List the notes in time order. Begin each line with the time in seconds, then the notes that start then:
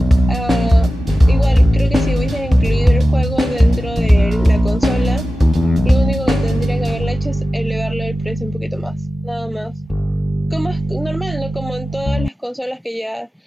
0.00 B1
0.11 kick, closed hi-hat
0.34 closed hi-hat
0.49 A#1, snare
0.69 A#1, kick, closed hi-hat
0.84 closed hi-hat
1.07 G1, snare, closed hi-hat
1.20 A1, kick, closed hi-hat
1.43 closed hi-hat
1.56 kick, closed hi-hat
1.79 closed hi-hat
1.93 G#1, snare
2.16 closed hi-hat
2.28 muted fretless electric bass stroke, snare, closed hi-hat
2.52 B1, kick, closed hi-hat
2.64 G1, closed hi-hat
2.87 D2, kick, closed hi-hat
3.00 closed hi-hat
3.23 closed hi-hat
3.38 muted fretless electric bass stroke, snare
3.58 A#1, kick, closed hi-hat
3.73 closed hi-hat
3.96 A1, closed hi-hat
4.09 A#1, kick, closed hi-hat
4.31 closed hi-hat
4.45 kick, closed hi-hat
4.68 closed hi-hat
4.83 B1, snare
5.05 closed hi-hat
5.17 muted fretless electric bass stroke, closed hi-hat
5.40 D#2, kick, closed hi-hat
5.53 E2, closed hi-hat
5.76 B1, closed hi-hat
5.89 kick, closed hi-hat
6.13 closed hi-hat
6.28 G1, snare
6.48 closed hi-hat
6.62 closed hi-hat
6.85 snare, closed hi-hat
7.00 G1
9.90 G1
12.06 C#2